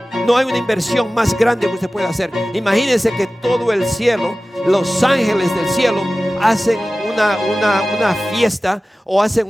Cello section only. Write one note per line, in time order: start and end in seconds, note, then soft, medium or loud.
0.12 0.20 A#2 medium
0.49 0.57 A#2 medium
0.87 0.95 A#2 medium
1.23 1.31 A#2 medium
1.60 1.68 A#2 medium
1.96 2.04 A#2 medium
2.33 2.41 A#2 medium
2.69 2.77 A#2 medium
3.06 3.14 A#2 medium
3.43 3.51 A#2 medium
3.79 3.87 A#2 medium
4.16 4.24 A#2 medium
4.53 6.71 F#2 medium
6.74 8.47 G#2 medium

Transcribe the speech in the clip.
No hay una inversión más grande que usted pueda hacer. Imagínense que todo el cielo, los ángeles del cielo, hacen una, una, fiesta o hacen